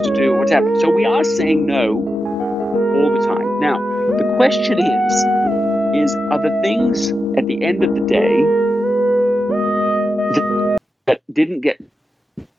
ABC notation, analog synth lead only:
X:1
M:4/4
L:1/16
Q:"Swing 16ths" 1/4=89
K:G#m
V:1 name="Analog synth lead"
c3 A8 z4 z | A4 B4 d4 f4 | e12 z4 | A4 B4 d4 d4 |]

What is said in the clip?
to do, or whatever. So we are saying no all the time. Now, the question is, is are the things at the end of the day that, that didn't get